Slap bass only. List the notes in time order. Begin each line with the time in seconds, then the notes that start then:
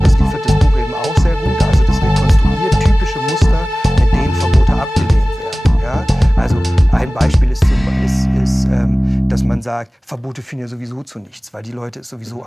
Already playing: G1
0.20 C2
0.48 G1
1.17 C2
1.60 G1
1.88 C2
2.01 G1
2.44 C2
2.72 G1
3.42 A#1
3.84 F1
4.12 A#1
4.26 F2
4.68 A#1
4.96 F2
5.66 A#1
6.09 F1
6.37 A#1
6.50 F2
6.93 A#1
7.21 D2
7.62 C2